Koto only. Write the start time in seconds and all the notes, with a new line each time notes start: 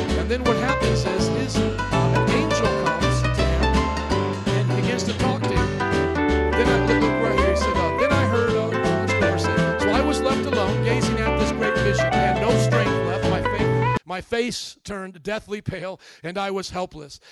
Already playing: C5 D5
0.46 D5
0.68 C5
1.79 B4
1.93 A4
2.15 B4
2.30 C#5
2.51 D5
2.65 C5
2.86 B4
3.03 D5
3.24 D#5
3.39 E5
3.63 A5
3.77 C6
3.97 A#5
4.12 B5
5.57 B3
5.80 B3
6.15 D4
6.53 D4
6.65 B3
6.87 D4
7.01 E4
8.74 C4
9.09 E4
9.21 G4
9.44 E4
9.80 D4
9.93 C4
11.63 F#4
12.00 G4
12.13 A4
12.36 A4
12.72 F#4
12.86 E4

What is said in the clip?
And then what happens is his uh, an angel comes to him and begins to talk to him. Then I look, look right here. He said, uh, Then I heard, uh, no, let's go to verse 8. So I was left alone, gazing at this great vision. I had no strength left. My faith, my face turned deathly pale, and I was helpless.